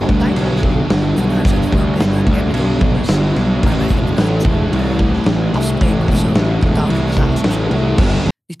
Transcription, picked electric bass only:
0.09 D2
0.37 B1
0.90 G1
1.18 B1
1.45 G1
1.73 D2
2.00 G1
2.27 D2
2.54 B1
3.09 G1
3.36 B1
3.63 A1
3.90 E1
4.18 A1
4.45 E1
4.72 C2
5.26 A1
5.54 C2
5.82 A1
6.08 E1
6.35 A1
6.62 E1
6.90 C2
7.44 A1
7.71 C2
7.98 G1
8.25 G1

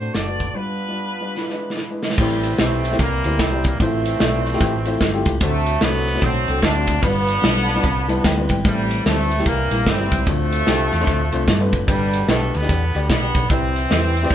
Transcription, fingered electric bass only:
0.15 F#1
2.18 A1
2.59 B1
3.00 C2
3.24 D2
3.40 C2
3.80 A1
4.21 B1
4.61 A1
5.01 G1
5.26 C#2
5.41 D2
5.82 C2
6.23 B1
6.48 C2
6.63 D2
7.03 G1
7.43 B1
7.84 C2
8.25 D2
8.50 G#1
8.65 A1
9.06 D2
9.46 C2
9.71 A#1
9.87 G1
10.12 C#2
10.27 D2
10.68 C2
10.93 E2
11.08 D2
11.33 C2
11.48 G2
11.73 F#1
11.88 G1
12.28 B1
12.55 D2
12.70 E2
12.95 D2
13.10 B1
13.35 B1
13.50 C2
13.91 E2
14.31 D2

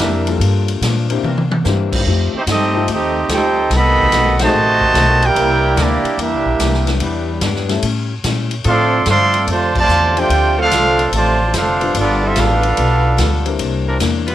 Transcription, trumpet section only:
Already playing: D4 G4 A#4 E5
2.37 A3 D#4 G4 C5
2.51 C4 G4 A4 D#5
2.93 C4 G4 A4 D#5
3.34 D#4 A4 C5 G5
3.76 A4 D#5 F#5 B5
4.45 F#4 C5 D#5 A5
5.26 E4 A#4 D5 G5
5.81 A#3 E4 G4 D5
6.22 D4 G4 A#4 E5
8.68 A4 D5 F5 C6
9.08 A4 D5 F5 C6
9.50 F4 C5 D5 A5
9.79 F4 C5 D5 A5
10.19 F4 C5 D5 G5
10.61 D4 A4 C5 F5
11.15 F4 C5 D5 A5
11.56 D4 A4 C5 F5
11.99 B3 F4 A4 D5
12.26 C4 F4 A4 E5
12.39 D4 A4 B4 F5

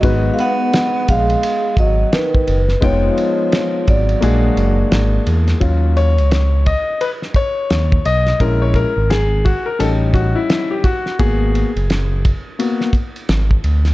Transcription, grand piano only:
0.02 G#3 B3 D#4 F#4 B4
2.81 G#3 B3 D#4 F4 G5
4.21 G#3 A#3 D4 F#4 G#4
5.60 F#3 C#4 F4
5.97 C#5
6.66 D#5
7.01 B4
7.36 C#5
8.06 D#5
8.40 G#3 C#4 E4 A#4
8.62 C#5
8.75 A#4
9.10 G#4
9.45 F#4
9.66 A#4
9.79 G3 C#4 D#4 A4
10.14 F#4
10.35 E4
10.71 G4
10.84 F#4
11.19 A#3 B3 F#4 G#4
12.59 A#3 B3 F#4

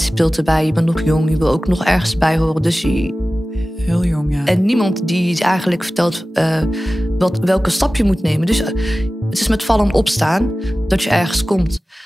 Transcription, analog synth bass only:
0.01 A1
0.12 A2
0.24 A1
0.48 A1
0.72 A2
0.95 A1
1.07 A1
1.31 A1
1.42 A1
1.66 A1
1.90 A1
2.01 A2
2.13 A1
2.37 A1
2.60 A2
2.84 A1
2.96 A1
3.19 A1
3.31 A1
3.55 A1
3.79 A1
3.90 A2
4.02 A1
4.26 A1
4.49 A2
6.62 A1
6.86 A1
6.97 A1
7.09 A1
7.33 A2
7.57 A1
7.80 A1
7.92 A1
8.04 A1
8.28 A2
8.51 A1
8.75 A1
8.87 A1
8.98 A1
9.22 A2
9.46 A1
9.69 A1
9.81 A1
9.93 A1
10.16 A2
10.40 A1
10.64 A1
10.75 A1
10.87 A1
11.11 A2
11.34 A1
11.58 A1
11.70 A1

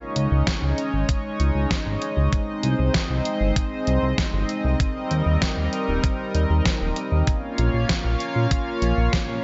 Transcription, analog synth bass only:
0.16 C#2
0.32 C#2
0.63 C#2
0.94 G#1
1.40 C#2
1.55 C#2
1.86 G#1
2.17 C#2
2.64 C2
2.79 C2
3.10 C2
3.41 G1
3.87 C2
4.03 C2
4.33 G1
4.65 C2
5.11 D#2
5.26 D#2
5.57 D#2
5.88 D#1
6.35 D#2
6.50 D#2
6.81 D#1
7.12 D#2
7.58 A#1
7.74 A#1
8.05 A#1
8.36 A#2
8.82 A#1
8.98 A#1
9.29 A#2

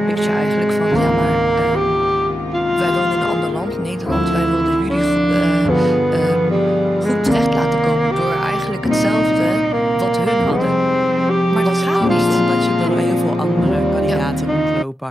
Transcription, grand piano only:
Already playing: G#2 C3 E3 F#3 C4 D4 F#4 G#4 B4
0.91 C#2 G#2 D#3 A#3 C4 F4
2.88 G4
3.27 G#4
3.67 A#4
4.06 D2 D3 F3 C4 E4
5.65 G2 D3 F3
5.69 B3 G#4
7.26 C2 C3 D#3 A#3 D5
8.83 A#2 C3 G3 C4
10.39 F2 C3
10.44 G3 G#3
10.50 D#4
12.01 A#2 F3 G#3 C4
12.06 D4
13.57 D#2 D#3
13.63 G3 C4
13.68 F4

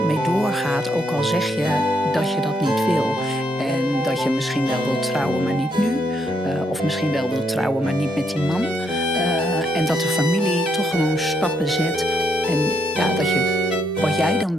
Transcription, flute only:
Already playing: B5
0.16 A5
0.42 G5
0.67 F#5
1.18 B5
1.68 A5
2.18 G5
2.68 A5
3.17 G5
3.42 F#5
3.67 E5
3.92 G5
4.17 A5
4.43 F#5
4.68 G5
4.93 E5
5.20 F#5
5.46 G5
5.71 F#5
6.79 E5
8.88 B4
9.91 G4
10.92 B4
11.95 A4
12.96 G4
13.98 B4

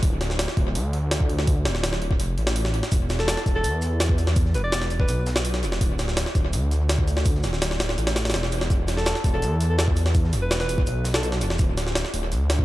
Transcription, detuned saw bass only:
0.03 D1
0.57 D1
0.76 D2
1.66 D1
2.02 D1
2.20 F1
2.38 A1
2.92 E1
3.46 E1
3.64 E2
4.54 E1
4.91 E1
5.09 B1
5.63 E1
5.81 D1
6.35 D1
6.53 D2
7.44 D1
7.80 D1
7.98 A1
8.34 E1
8.70 E1
9.24 E1
9.43 E2
10.33 E1
10.69 E1
10.87 B1
11.41 E1
11.59 D1
12.14 D1
12.32 D2

